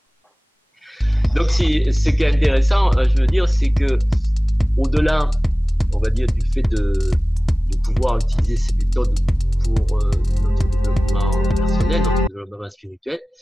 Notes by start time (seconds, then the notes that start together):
1.01 G#1, closed hi-hat
1.13 closed hi-hat
1.25 kick, closed hi-hat
1.36 closed hi-hat
1.48 closed hi-hat
1.60 kick, closed hi-hat
1.73 closed hi-hat
1.85 closed hi-hat
1.97 closed hi-hat
2.09 kick
2.21 closed hi-hat
2.33 closed hi-hat
2.44 kick, closed hi-hat
2.57 closed hi-hat
2.69 closed hi-hat
2.93 kick, closed hi-hat
3.05 closed hi-hat
3.17 closed hi-hat
3.29 kick, closed hi-hat
3.53 closed hi-hat
3.65 closed hi-hat
3.77 kick, closed hi-hat
3.88 closed hi-hat
4.00 closed hi-hat
4.12 kick, closed hi-hat
4.25 closed hi-hat
4.36 closed hi-hat
4.48 closed hi-hat
4.60 kick, closed hi-hat
4.84 D#1, closed hi-hat
4.96 kick, closed hi-hat
5.08 closed hi-hat
5.20 closed hi-hat
5.32 closed hi-hat
5.44 kick, closed hi-hat
5.69 closed hi-hat
5.80 kick, closed hi-hat
5.92 closed hi-hat
6.04 closed hi-hat
6.17 closed hi-hat
6.28 kick, closed hi-hat
6.41 closed hi-hat
6.53 closed hi-hat
6.65 kick
6.76 closed hi-hat
6.95 closed hi-hat
7.00 closed hi-hat
7.03 closed hi-hat
7.05 closed hi-hat
7.08 closed hi-hat
7.10 kick, closed hi-hat
7.13 closed hi-hat
7.37 closed hi-hat
7.49 kick, closed hi-hat
7.72 closed hi-hat
7.85 closed hi-hat
7.97 kick
8.03 closed hi-hat
8.09 closed hi-hat
8.21 closed hi-hat
8.32 closed hi-hat
8.39 kick
8.44 closed hi-hat
8.56 closed hi-hat
8.69 F1 F3 G#3 G4 C5, closed hi-hat
8.81 closed hi-hat
8.93 closed hi-hat
9.04 closed hi-hat
9.16 closed hi-hat
9.28 kick, closed hi-hat
9.41 closed hi-hat
9.53 closed hi-hat
9.65 closed hi-hat
9.76 kick, closed hi-hat
9.89 closed hi-hat
10.01 closed hi-hat
10.13 kick, closed hi-hat
10.25 closed hi-hat
10.28 closed hi-hat
10.31 closed hi-hat
10.33 closed hi-hat
10.37 closed hi-hat
10.42 closed hi-hat
10.60 kick, closed hi-hat
10.72 closed hi-hat
10.84 closed hi-hat
10.96 kick, closed hi-hat
11.08 closed hi-hat
11.20 closed hi-hat
11.32 closed hi-hat
11.44 closed hi-hat
11.51 kick
11.56 closed hi-hat
11.69 closed hi-hat
11.81 kick, closed hi-hat
11.93 closed hi-hat
12.04 closed hi-hat
12.16 closed hi-hat